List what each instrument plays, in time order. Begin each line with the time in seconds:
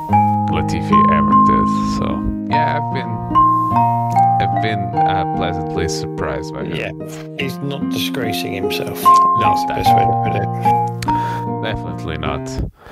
Already playing: celesta A#5
0.09 nylon-string guitar G#2
0.13 celesta G#5
0.49 nylon-string guitar D#3
0.90 nylon-string guitar G#3, celesta C6
1.29 nylon-string guitar C4, celesta C6
2.10 nylon-string guitar D#4
2.50 nylon-string guitar A#2, celesta A#5
2.91 nylon-string guitar F3
3.30 nylon-string guitar D#4
3.35 celesta C6
3.71 nylon-string guitar A#2
3.76 celesta A#5
4.12 nylon-string guitar F3
4.16 celesta G5
4.52 nylon-string guitar D4
4.56 celesta F5
4.93 nylon-string guitar D#3, celesta G5
5.34 nylon-string guitar A#3
5.75 nylon-string guitar G4
6.17 nylon-string guitar A#4
7.00 nylon-string guitar D#5
7.41 nylon-string guitar F3
7.81 nylon-string guitar C4
8.22 nylon-string guitar F4
8.63 nylon-string guitar G#4
9.03 nylon-string guitar F4, celesta C6
9.44 nylon-string guitar C4, celesta G#5
9.85 nylon-string guitar A#2, celesta G5
10.25 nylon-string guitar F3
10.65 nylon-string guitar A#3, celesta G#5
11.06 nylon-string guitar D4, celesta A#5
11.47 nylon-string guitar A#3
11.87 nylon-string guitar F3
12.26 nylon-string guitar C3